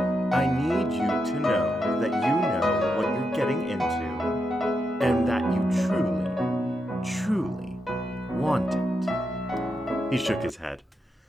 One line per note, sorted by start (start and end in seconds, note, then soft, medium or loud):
0.00 0.30 F#3 soft
0.00 0.30 B3 soft
0.00 0.31 D#4 soft
0.00 0.31 B4 soft
0.00 0.33 D#5 medium
0.31 0.72 E2 soft
0.31 0.69 B4 medium
0.31 0.72 F#5 medium
0.70 1.08 G#3 soft
0.70 1.08 B3 soft
0.70 1.08 E4 soft
0.70 1.00 B4 soft
0.70 1.01 E5 medium
1.00 1.11 F#5 medium
1.09 1.44 G#3 soft
1.09 1.44 B3 soft
1.09 1.45 E4 soft
1.09 1.44 B4 medium
1.09 1.47 E5 medium
1.44 1.84 G#1 medium
1.44 1.82 B4 medium
1.44 1.84 D#5 medium
1.82 2.21 G#3 soft
1.82 2.21 B3 soft
1.82 2.21 E4 soft
1.82 2.13 B4 medium
1.82 2.14 E5 medium
2.13 2.24 F#5 medium
2.22 2.61 G#3 soft
2.22 2.61 B3 soft
2.22 2.61 E4 soft
2.22 2.41 E5 medium
2.22 2.44 G#5 medium
2.43 2.63 C#5 medium
2.43 2.64 E5 medium
2.62 3.03 G#1 medium
2.62 2.82 B4 medium
2.62 2.83 D#5 loud
2.81 3.03 A#4 medium
2.81 3.04 C#5 medium
3.03 3.41 G#3 soft
3.03 3.41 B3 soft
3.03 3.33 G#4 medium
3.03 3.34 B4 medium
3.32 3.44 C#5 medium
3.41 3.78 G#3 soft
3.41 3.78 B3 soft
3.41 3.78 G#4 medium
3.41 3.79 B4 medium
3.80 4.21 E2 soft
3.80 4.18 B4 medium
3.80 4.21 F#5 medium
4.20 4.59 G#3 soft
4.20 4.60 B3 soft
4.20 4.60 G#4 soft
4.20 4.51 B4 soft
4.20 4.52 E5 medium
4.51 4.62 F#5 medium
4.61 4.98 G#3 soft
4.61 4.99 B3 soft
4.61 4.99 G#4 soft
4.61 4.99 B4 medium
4.61 5.01 E5 medium
5.00 5.45 E2 soft
5.00 5.42 G3 soft
5.00 5.42 B3 soft
5.00 5.43 E4 soft
5.00 5.43 G4 medium
5.00 5.45 C#5 medium
5.43 5.89 F#2 soft
5.43 5.87 F#3 soft
5.43 5.87 B3 soft
5.43 5.87 D#4 soft
5.43 5.76 F#4 soft
5.43 5.78 B4 soft
5.78 5.90 C#5 medium
5.90 6.38 F#2 soft
5.90 6.36 F#3 soft
5.90 6.36 A#3 soft
5.90 6.36 C#4 soft
5.90 6.24 B4 soft
5.90 6.26 D#5 medium
6.24 6.35 C#5 medium
6.37 6.75 B2 soft
6.37 6.80 B3 soft
6.37 6.80 D#4 soft
6.37 6.87 F#4 medium
6.37 6.89 C#5 medium
6.88 7.27 F#2 soft
6.88 7.39 F#4 soft
6.88 7.42 B4 soft
7.43 7.75 B1 soft
7.87 8.28 B1 soft
7.87 8.49 B4 medium
8.29 8.67 F#3 soft
8.29 8.67 B3 soft
8.29 8.67 D#4 soft
8.47 8.69 C#5 medium
8.68 9.06 F#3 soft
8.68 9.06 B3 soft
8.68 9.07 D#4 soft
8.68 9.09 D#5 medium
9.08 9.49 B1 soft
9.08 9.49 E5 medium
9.49 9.86 G#3 soft
9.49 9.86 C#4 soft
9.49 9.87 E4 soft
9.49 9.89 F#5 medium
9.87 10.24 G#3 soft
9.87 10.24 C#4 soft
9.87 10.24 E4 soft
9.87 10.26 E5 medium
10.26 10.50 A#1 soft
10.26 10.50 C#5 medium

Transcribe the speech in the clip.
I need you to know that you know what you're getting into and that you truly, truly want it. He shook his head.